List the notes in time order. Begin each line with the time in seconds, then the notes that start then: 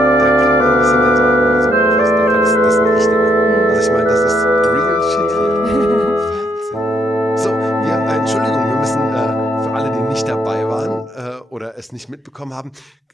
Already playing: D2 C4 D5 F5 D6
0.60 B3 B4
1.70 E2 A3 C5 E5 C6
1.99 D5
2.27 C5
2.56 B4
2.85 A4
4.04 B4 D6
5.34 G#3 G#4
6.74 A2 C4 A4 E5 A5